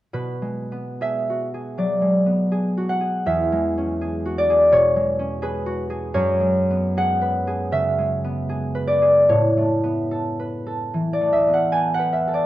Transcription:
0.13 3.32 B2 soft
0.13 4.04 B4 medium
0.42 2.00 G#3 soft
0.72 2.25 B3 soft
1.01 1.53 G#4 soft
1.01 2.31 E5 medium
1.30 2.76 F#4 soft
1.54 2.50 G#4 soft
1.78 5.68 F#3 soft
1.78 3.32 D5 soft
2.02 3.51 G#3 soft
2.26 6.16 B3 soft
2.52 2.99 G#4 soft
2.77 4.24 F#4 soft
2.89 6.79 F#5 medium
3.01 4.00 G#4 soft
3.26 6.16 E2 soft
3.26 7.17 E5 medium
3.52 4.95 G#3 soft
3.78 5.18 C#4 soft
4.01 4.49 G#4 soft
4.25 5.65 F#4 soft
4.38 4.98 D5 medium
4.50 5.41 G#4 soft
4.72 6.17 B2 soft
4.72 6.13 C#5 medium
4.96 6.39 G#3 soft
5.19 9.09 C#4 soft
5.42 5.89 G#4 soft
5.42 7.20 B4 medium
5.66 9.32 F#4 soft
5.90 6.96 G#4 soft
6.14 9.32 F#2 medium
6.14 9.28 C#5 medium
6.40 7.97 G#3 soft
6.71 8.23 B3 soft
6.97 7.46 G#4 soft
6.97 9.32 F#5 medium
7.22 8.74 B4 soft
7.47 8.48 G#4 soft
7.72 9.32 C#3 soft
7.72 11.32 E5 medium
7.98 9.32 G#3 soft
8.24 9.82 B3 soft
8.49 9.01 G#4 soft
8.75 10.38 B4 soft
8.87 9.57 D5 medium
9.02 9.32 G#4 soft
9.29 12.46 A2 soft
9.29 12.46 C#5 medium
9.57 11.20 A3 soft
9.84 11.47 B3 soft
10.11 10.65 A4 soft
10.40 11.98 B4 soft
10.67 11.71 A4 soft
10.94 12.46 E3 soft
11.13 11.47 D5 medium
11.21 12.46 A3 soft
11.33 11.66 E5 medium
11.48 12.46 B3 soft
11.54 11.87 F#5 medium
11.72 12.26 A4 soft
11.72 12.06 G#5 medium
11.94 12.28 F#5 medium
11.99 12.46 B4 soft
12.13 12.46 E5 medium
12.28 12.46 A4 soft
12.34 12.46 D5 medium

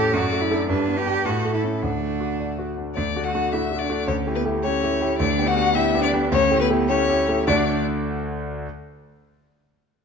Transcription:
0.00 0.12 A2 medium
0.00 0.15 A3 medium
0.00 0.11 C#4 medium
0.00 0.15 G4 loud
0.00 0.12 A4 medium
0.00 0.13 A4 medium
0.13 0.67 F#2 medium
0.13 0.43 F#4 loud
0.13 0.68 D5 loud
0.32 0.62 A3 medium
0.41 0.68 E4 loud
0.51 0.67 D4 medium
0.51 0.68 A4 medium
0.69 1.24 G2 medium
0.69 0.98 D4 loud
0.69 1.26 B4 medium
0.88 1.18 B3 medium
0.97 1.27 G4 loud
1.07 1.23 D4 medium
1.07 1.24 G4 medium
1.25 1.81 A2 medium
1.25 1.53 F#4 loud
1.25 1.83 A4 medium
1.45 1.75 A3 medium
1.54 1.62 E4 loud
1.64 1.81 C#4 medium
1.64 1.81 E4 medium
1.74 1.83 E4 medium
1.82 2.93 D2 medium
1.82 2.68 D4 medium
1.82 2.68 F#4 medium
2.02 2.32 A3 soft
2.21 2.51 F#4 medium
2.40 2.70 D5 medium
2.59 2.89 F#4 medium
2.78 2.97 D4 soft
2.95 3.15 D2 medium
2.95 3.05 D4 medium
2.95 3.26 D5 medium
3.16 3.32 A3 soft
3.16 3.33 D4 medium
3.16 3.33 F#4 medium
3.24 3.52 F#4 medium
3.24 3.53 F#5 medium
3.34 3.51 A3 medium
3.34 3.51 D4 medium
3.34 3.51 F#4 medium
3.52 3.69 A3 medium
3.52 3.70 D4 medium
3.52 3.61 E4 medium
3.52 3.70 F#4 medium
3.52 3.81 E5 medium
3.71 3.88 A3 medium
3.71 3.88 D4 medium
3.71 3.88 F#4 medium
3.79 4.10 D4 medium
3.79 4.07 D5 loud
3.89 4.06 A3 medium
3.89 4.06 D4 medium
3.89 4.06 F#4 medium
4.08 4.26 D2 medium
4.08 4.36 C#4 medium
4.08 4.16 C#5 medium
4.26 4.43 A3 medium
4.26 4.43 E4 medium
4.26 4.44 G4 medium
4.35 4.44 B3 medium
4.35 4.43 B4 medium
4.45 4.62 A3 medium
4.45 4.62 E4 medium
4.45 4.62 G4 medium
4.63 4.80 A3 medium
4.63 5.18 C#4 medium
4.63 4.80 E4 medium
4.63 4.81 G4 medium
4.63 5.18 C#5 loud
4.83 4.99 A3 medium
4.83 4.99 E4 medium
4.83 5.00 G4 medium
5.01 5.18 A3 medium
5.01 5.18 E4 medium
5.01 5.18 G4 medium
5.18 5.37 D2 medium
5.18 5.49 D4 medium
5.18 5.49 D5 loud
5.38 5.55 B3 medium
5.38 5.55 D4 medium
5.38 5.55 G4 medium
5.47 5.75 F#4 loud
5.47 5.76 F#5 loud
5.56 5.73 B3 medium
5.56 5.73 D4 medium
5.56 5.73 G4 medium
5.75 5.92 B3 medium
5.75 5.92 D4 medium
5.75 6.05 E4 medium
5.75 5.92 G4 medium
5.75 6.02 E5 loud
5.94 6.11 B3 medium
5.94 6.11 D4 medium
5.94 6.11 G4 medium
6.03 6.32 D4 loud
6.03 6.11 D5 loud
6.13 6.30 B3 medium
6.13 6.30 D4 medium
6.13 6.30 G4 medium
6.32 6.50 D2 loud
6.32 6.62 C#4 loud
6.32 6.60 C#5 loud
6.50 6.68 A3 medium
6.50 6.68 E4 medium
6.50 6.68 G4 medium
6.60 6.90 B3 loud
6.60 6.68 B4 loud
6.70 6.87 A3 medium
6.70 6.87 E4 medium
6.70 6.87 G4 medium
6.88 7.06 A3 medium
6.88 7.47 C#4 loud
6.88 7.07 E4 medium
6.88 7.07 G4 medium
6.88 7.46 C#5 loud
7.09 7.26 A3 medium
7.09 7.26 E4 medium
7.09 7.27 G4 medium
7.28 7.46 A3 medium
7.28 7.46 E4 medium
7.28 7.46 G4 medium
7.47 7.80 D2 medium
7.47 7.80 D3 medium
7.47 7.80 A3 medium
7.47 7.80 D4 loud
7.47 7.80 D4 medium
7.47 7.80 F#4 medium
7.47 7.80 D5 medium

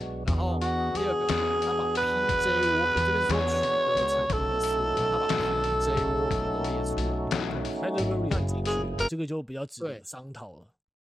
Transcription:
0.00 0.25 B1 medium
0.00 0.24 G#3 medium
0.00 0.24 B3 medium
0.00 0.24 D4 medium
0.00 0.23 F#4 medium
0.27 0.91 E2 medium
0.27 4.26 B3 medium
0.27 4.26 D4 medium
0.27 4.26 F#4 medium
0.27 4.26 G#4 medium
0.27 kick medium
0.27 closed hi-hat medium
0.62 0.99 F#4 medium
0.62 closed hi-hat medium
0.95 1.10 E2 medium
0.95 1.97 G#4 medium
0.95 closed hi-hat soft
1.29 2.25 E2 medium
1.29 snare loud
1.29 closed hi-hat medium
1.62 closed hi-hat medium
1.95 3.33 B4 loud
1.95 closed hi-hat medium
2.29 2.92 E2 medium
2.29 kick medium
2.29 closed hi-hat medium
2.63 closed hi-hat medium
2.95 3.27 E2 medium
2.95 closed hi-hat medium
3.29 3.60 E2 medium
3.29 4.34 C#5 loud
3.29 snare medium
3.29 closed hi-hat medium
3.63 closed hi-hat medium
3.95 4.27 C#2 medium
3.95 closed hi-hat medium
4.30 4.93 B1 medium
4.30 8.29 A3 medium
4.30 8.29 C#4 medium
4.30 8.29 D#4 medium
4.30 8.29 F#4 medium
4.30 7.67 A4 medium
4.30 kick medium
4.30 closed hi-hat medium
4.64 closed hi-hat medium
4.97 5.12 B1 medium
4.97 closed hi-hat soft
5.29 6.27 B1 medium
5.29 snare medium
5.29 closed hi-hat medium
5.64 closed hi-hat soft
5.97 kick medium
5.97 closed hi-hat soft
6.31 6.94 B1 medium
6.31 kick medium
6.31 closed hi-hat medium
6.64 closed hi-hat soft
6.97 7.28 B1 medium
6.97 closed hi-hat soft
7.31 7.62 B1 medium
7.31 snare medium
7.31 closed hi-hat medium
7.65 closed hi-hat soft
7.97 8.29 G#1 medium
7.97 closed hi-hat medium
8.30 8.95 F#1 medium
8.30 9.09 A#3 medium
8.30 9.09 C#4 medium
8.30 9.09 E4 medium
8.30 9.09 G#4 medium
8.30 kick medium
8.30 closed hi-hat medium
8.65 8.82 G#4 medium
8.65 closed hi-hat medium
8.98 9.09 F#1 medium
8.98 9.09 A#4 medium
8.98 closed hi-hat medium

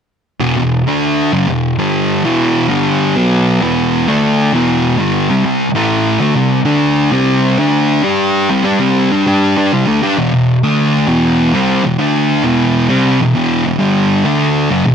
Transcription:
0.40 0.55 E2 medium
0.40 0.55 B2 loud
0.57 0.81 E2 medium
0.57 0.81 B2 medium
0.87 1.32 D3 medium
0.87 1.32 A3 medium
0.87 1.32 D4 loud
1.32 1.47 F#2 medium
1.32 1.47 C#3 medium
1.48 1.73 E2 medium
1.48 1.73 B2 medium
1.79 2.23 G2 medium
1.79 2.24 D3 medium
1.79 2.24 G3 loud
2.25 2.69 E2 medium
2.25 2.69 B2 medium
2.25 2.70 E3 loud
2.69 3.14 G2 medium
2.69 3.15 D3 medium
2.69 3.15 G3 medium
3.16 3.60 B2 medium
3.16 3.61 F#3 loud
3.16 3.61 B3 medium
3.61 4.06 E2 medium
3.61 4.06 B2 medium
3.61 4.07 E3 medium
4.07 4.52 D3 medium
4.07 4.52 A3 medium
4.07 4.53 D4 medium
4.53 4.97 E2 medium
4.53 4.98 B2 medium
4.53 4.98 E3 medium
4.98 5.28 G2 medium
4.98 5.28 D3 loud
4.98 5.29 G3 medium
5.30 5.43 C3 medium
5.30 5.44 G3 loud
5.44 5.69 C3 medium
5.44 5.69 G3 medium
5.75 6.20 A2 loud
5.75 6.20 E3 medium
5.75 6.20 A3 loud
6.20 6.35 D3 medium
6.20 6.35 A3 loud
6.36 6.60 C3 medium
6.36 6.60 G3 medium
6.65 7.11 D3 medium
6.65 7.11 A3 medium
6.65 7.11 D4 medium
7.12 7.57 C3 loud
7.12 7.57 G3 medium
7.12 7.57 C4 loud
7.59 8.03 D3 medium
7.59 8.03 A3 medium
7.59 8.02 D4 medium
8.03 8.48 G3 medium
8.03 8.48 D4 medium
8.03 8.49 G4 medium
8.50 8.64 C3 medium
8.50 8.63 G3 medium
8.65 8.79 G3 medium
8.65 8.79 D4 loud
8.80 9.09 C3 medium
8.80 9.10 G3 medium
8.80 9.10 C4 medium
9.12 9.25 G3 medium
9.12 9.25 D4 medium
9.27 9.55 G3 medium
9.27 9.56 D4 medium
9.27 9.56 G4 medium
9.57 9.70 G3 medium
9.57 9.71 D4 loud
9.73 9.86 C3 medium
9.73 9.86 G3 medium
9.87 10.01 D3 medium
9.87 10.01 A3 medium
10.03 10.16 G3 medium
10.03 10.17 D4 loud
10.17 10.31 E2 medium
10.17 10.32 B2 loud
10.34 10.57 E2 medium
10.34 10.57 B2 medium
10.63 11.07 D3 medium
10.63 11.07 A3 loud
10.63 11.07 D4 loud
11.07 11.52 E2 medium
11.07 11.52 B2 loud
11.07 11.52 E3 medium
11.54 11.83 C3 medium
11.54 11.83 G3 loud
11.54 11.83 C4 loud
11.84 11.99 E2 medium
11.84 11.99 B2 medium
11.99 12.43 D3 loud
11.99 12.43 A3 loud
11.99 12.44 D4 loud
12.44 12.89 E2 medium
12.44 12.89 B2 medium
12.44 12.89 E3 medium
12.89 13.19 C3 medium
12.89 13.19 G3 medium
12.89 13.19 C4 medium
13.21 13.34 E2 medium
13.21 13.34 B2 medium
13.35 13.64 E2 medium
13.35 13.64 B2 medium
13.35 13.64 E3 medium
13.65 13.79 E2 medium
13.65 13.80 B2 medium
13.80 14.24 G2 loud
13.80 14.24 D3 loud
13.80 14.25 G3 loud
14.25 14.70 D3 medium
14.25 14.70 A3 medium
14.25 14.70 D4 medium
14.70 14.85 F#2 medium
14.70 14.85 C#3 medium
14.85 14.95 E2 medium
14.85 14.95 B2 medium

